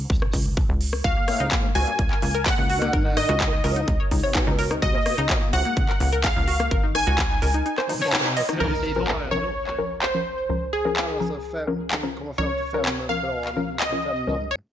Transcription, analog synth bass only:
0, 0, Header, 1, 2, 480
1, 0, Start_track
1, 0, Key_signature, -5, "major"
1, 0, Tempo, 472441
1, 1061, Time_signature, 4, 2, 24, 8
1, 14791, End_track
2, 0, Start_track
2, 0, Title_t, "Analog synth bass"
2, 0, Program_c, 0, 38
2, 100, Note_on_c, 0, 37, 94
2, 203, Note_off_c, 0, 37, 0
2, 340, Note_on_c, 0, 37, 88
2, 671, Note_off_c, 0, 37, 0
2, 704, Note_on_c, 0, 37, 91
2, 1029, Note_off_c, 0, 37, 0
2, 1059, Note_on_c, 0, 37, 96
2, 1163, Note_off_c, 0, 37, 0
2, 1424, Note_on_c, 0, 37, 80
2, 1521, Note_off_c, 0, 37, 0
2, 1780, Note_on_c, 0, 37, 99
2, 1883, Note_off_c, 0, 37, 0
2, 2020, Note_on_c, 0, 37, 88
2, 2123, Note_off_c, 0, 37, 0
2, 2259, Note_on_c, 0, 37, 95
2, 2591, Note_off_c, 0, 37, 0
2, 2624, Note_on_c, 0, 37, 96
2, 2949, Note_off_c, 0, 37, 0
2, 2980, Note_on_c, 0, 32, 89
2, 3311, Note_off_c, 0, 32, 0
2, 3342, Note_on_c, 0, 37, 98
2, 3668, Note_off_c, 0, 37, 0
2, 3699, Note_on_c, 0, 37, 96
2, 3901, Note_off_c, 0, 37, 0
2, 3940, Note_on_c, 0, 37, 96
2, 4043, Note_off_c, 0, 37, 0
2, 4180, Note_on_c, 0, 37, 92
2, 4283, Note_off_c, 0, 37, 0
2, 4543, Note_on_c, 0, 37, 88
2, 4869, Note_off_c, 0, 37, 0
2, 4900, Note_on_c, 0, 37, 100
2, 5003, Note_off_c, 0, 37, 0
2, 5263, Note_on_c, 0, 37, 83
2, 5361, Note_off_c, 0, 37, 0
2, 5620, Note_on_c, 0, 37, 104
2, 5723, Note_off_c, 0, 37, 0
2, 5860, Note_on_c, 0, 37, 89
2, 5963, Note_off_c, 0, 37, 0
2, 6100, Note_on_c, 0, 37, 100
2, 6431, Note_off_c, 0, 37, 0
2, 6463, Note_on_c, 0, 37, 96
2, 6789, Note_off_c, 0, 37, 0
2, 6819, Note_on_c, 0, 32, 91
2, 7151, Note_off_c, 0, 32, 0
2, 7183, Note_on_c, 0, 37, 101
2, 7509, Note_off_c, 0, 37, 0
2, 7540, Note_on_c, 0, 37, 98
2, 7741, Note_off_c, 0, 37, 0
2, 8740, Note_on_c, 0, 37, 85
2, 10637, Note_off_c, 0, 37, 0
2, 10660, Note_on_c, 0, 37, 85
2, 12557, Note_off_c, 0, 37, 0
2, 12580, Note_on_c, 0, 37, 84
2, 14477, Note_off_c, 0, 37, 0
2, 14501, Note_on_c, 0, 37, 86
2, 14791, Note_off_c, 0, 37, 0
2, 14791, End_track
0, 0, End_of_file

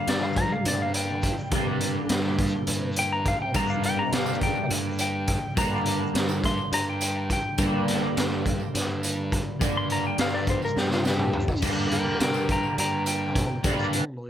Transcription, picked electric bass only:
0, 0, Header, 1, 2, 480
1, 0, Start_track
1, 0, Key_signature, -2, "minor"
1, 0, Tempo, 577478
1, 1268, Time_signature, 7, 3, 24, 8
1, 11688, End_track
2, 0, Start_track
2, 0, Title_t, "Picked electric bass"
2, 0, Program_c, 0, 34
2, 63, Note_on_c, 0, 43, 97
2, 425, Note_off_c, 0, 43, 0
2, 545, Note_on_c, 0, 43, 98
2, 1088, Note_off_c, 0, 43, 0
2, 1264, Note_on_c, 0, 43, 98
2, 1626, Note_off_c, 0, 43, 0
2, 1743, Note_on_c, 0, 43, 96
2, 2106, Note_off_c, 0, 43, 0
2, 2228, Note_on_c, 0, 43, 94
2, 2770, Note_off_c, 0, 43, 0
2, 2949, Note_on_c, 0, 43, 99
2, 3310, Note_off_c, 0, 43, 0
2, 3431, Note_on_c, 0, 43, 93
2, 3791, Note_off_c, 0, 43, 0
2, 3911, Note_on_c, 0, 43, 88
2, 4451, Note_off_c, 0, 43, 0
2, 4630, Note_on_c, 0, 43, 99
2, 4991, Note_off_c, 0, 43, 0
2, 5105, Note_on_c, 0, 43, 98
2, 5467, Note_off_c, 0, 43, 0
2, 5586, Note_on_c, 0, 43, 89
2, 6127, Note_off_c, 0, 43, 0
2, 6304, Note_on_c, 0, 43, 102
2, 6666, Note_off_c, 0, 43, 0
2, 6791, Note_on_c, 0, 43, 99
2, 7150, Note_off_c, 0, 43, 0
2, 7269, Note_on_c, 0, 43, 94
2, 7808, Note_off_c, 0, 43, 0
2, 7989, Note_on_c, 0, 43, 95
2, 8348, Note_off_c, 0, 43, 0
2, 8466, Note_on_c, 0, 43, 101
2, 8825, Note_off_c, 0, 43, 0
2, 8947, Note_on_c, 0, 43, 88
2, 9486, Note_off_c, 0, 43, 0
2, 9663, Note_on_c, 0, 43, 97
2, 10023, Note_off_c, 0, 43, 0
2, 10144, Note_on_c, 0, 43, 99
2, 10504, Note_off_c, 0, 43, 0
2, 10622, Note_on_c, 0, 43, 93
2, 11162, Note_off_c, 0, 43, 0
2, 11340, Note_on_c, 0, 43, 96
2, 11688, Note_off_c, 0, 43, 0
2, 11688, End_track
0, 0, End_of_file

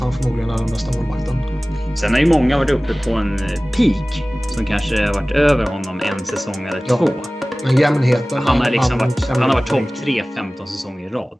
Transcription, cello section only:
0, 0, Header, 1, 2, 480
1, 0, Start_track
1, 0, Key_signature, 5, "minor"
1, 0, Tempo, 350877
1, 67, Time_signature, 4, 2, 24, 8
1, 15365, End_track
2, 0, Start_track
2, 0, Title_t, "Cello section"
2, 0, Program_c, 0, 48
2, 0, Note_on_c, 0, 56, 71
2, 0, Note_on_c, 0, 63, 64
2, 70, Note_on_c, 0, 70, 80
2, 3898, Note_off_c, 0, 70, 0
2, 3905, Note_on_c, 0, 71, 82
2, 7691, Note_off_c, 0, 56, 0
2, 7691, Note_off_c, 0, 63, 0
2, 7735, Note_off_c, 0, 71, 0
2, 7743, Note_on_c, 0, 56, 74
2, 7744, Note_on_c, 0, 63, 69
2, 7746, Note_on_c, 0, 70, 85
2, 11547, Note_off_c, 0, 63, 0
2, 11582, Note_on_c, 0, 61, 70
2, 15365, Note_off_c, 0, 56, 0
2, 15365, Note_off_c, 0, 61, 0
2, 15365, Note_off_c, 0, 70, 0
2, 15365, End_track
0, 0, End_of_file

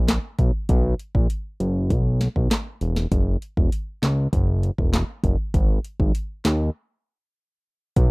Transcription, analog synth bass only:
0, 0, Header, 1, 2, 480
1, 0, Start_track
1, 0, Key_signature, 5, "major"
1, 0, Tempo, 606061
1, 549, Time_signature, 4, 2, 24, 8
1, 6422, End_track
2, 0, Start_track
2, 0, Title_t, "Analog synth bass"
2, 0, Program_c, 0, 38
2, 0, Note_on_c, 0, 34, 91
2, 148, Note_off_c, 0, 34, 0
2, 306, Note_on_c, 0, 35, 89
2, 407, Note_off_c, 0, 35, 0
2, 548, Note_on_c, 0, 35, 111
2, 748, Note_off_c, 0, 35, 0
2, 909, Note_on_c, 0, 34, 90
2, 1009, Note_off_c, 0, 34, 0
2, 1268, Note_on_c, 0, 30, 93
2, 1508, Note_on_c, 0, 35, 99
2, 1520, Note_off_c, 0, 30, 0
2, 1808, Note_off_c, 0, 35, 0
2, 1869, Note_on_c, 0, 35, 91
2, 1968, Note_off_c, 0, 35, 0
2, 2229, Note_on_c, 0, 28, 92
2, 2428, Note_off_c, 0, 28, 0
2, 2469, Note_on_c, 0, 30, 99
2, 2668, Note_off_c, 0, 30, 0
2, 2830, Note_on_c, 0, 28, 88
2, 2929, Note_off_c, 0, 28, 0
2, 3188, Note_on_c, 0, 37, 89
2, 3388, Note_off_c, 0, 37, 0
2, 3428, Note_on_c, 0, 30, 109
2, 3728, Note_off_c, 0, 30, 0
2, 3789, Note_on_c, 0, 28, 88
2, 3989, Note_off_c, 0, 28, 0
2, 4147, Note_on_c, 0, 30, 93
2, 4247, Note_off_c, 0, 30, 0
2, 4389, Note_on_c, 0, 32, 105
2, 4588, Note_off_c, 0, 32, 0
2, 4749, Note_on_c, 0, 32, 88
2, 4849, Note_off_c, 0, 32, 0
2, 5108, Note_on_c, 0, 39, 92
2, 5308, Note_off_c, 0, 39, 0
2, 6308, Note_on_c, 0, 35, 113
2, 6422, Note_off_c, 0, 35, 0
2, 6422, End_track
0, 0, End_of_file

